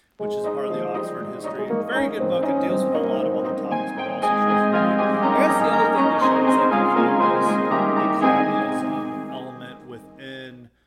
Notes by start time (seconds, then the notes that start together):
0.20 G#1 G#2 G#3
0.37 C4
0.46 D#4 C5 D#5
0.53 D#5
0.70 D#2 F3 C5
0.87 D#5
0.95 G3 D#4 C5 D#5
1.04 C4
1.20 G#1 G#2
1.37 C#4
1.45 D#4 C#5 D#5
1.53 D#5
1.58 G#3
1.70 G#1 G#2 A#3 C#5
1.87 D#5
1.94 C#4 D#4 C#5 D#5
2.03 C#4
2.19 G#1 G#2 C4
2.36 C4
2.44 C#4 D#4 C5 D#5
2.53 D#4 D#5
2.69 G1 G2 C4
2.87 C#4
2.94 A#3 D#4 C#5 D#5
3.04 D#4 D#5
3.21 G#1 G#2 C4
3.38 C4
3.46 D#4 C5 D#5
3.55 D#5
3.71 D#2 C5 G#5
3.89 D#5
3.97 D#4 C5 G5
4.07 C4
4.22 G#1 G#2 G#3 C4 G#4 D#5 G#5
4.48 G#1 C4 D#4 D#5 G#5
4.73 G#1 F3 C4 F4 D#5 F5 G#5
4.98 G#1 G3 C4 D#4 G4 C5 D#5 G5 G#5
5.22 G#1 G#2 A#3 C#4 D#4 D#5 A#5
5.48 G#1 A#3 C#4 D#4 D#5 A#5
5.60 G#3 G#4 G#5
5.72 G#1 A#3 C#4 D#4 A#4 C#5 D#5 A#5
5.96 G#1 C#4 D#4 C#5 D#5 A#5 C#6
6.21 G#1 G#2 G#3 C4 C5 D#5 G#5 C6
6.46 G#1 C4 D#4 C5 D#5 G#5
6.71 C#2 C#3 G#3 C#4 F4 G#4 F5 G#5
6.96 C#2 A#3 C#4 F4 A#4 C#5 F5 G#5 A#5
7.20 D#2 D#3 G#3 C4 C5 D#5 G#5 C6
7.45 D#2 G#3 C4 D#4 G#4 C5 D#5 G#5
7.71 D#2 D#3 G3 A#3 C#4 G4 E5 G5 A#5
7.96 D#2 C#4 E4 C#5 E5 A#5
8.20 G#1 G#2 G#3 C4 D#4 G#4 D#5 G#5
8.24 C5 D#5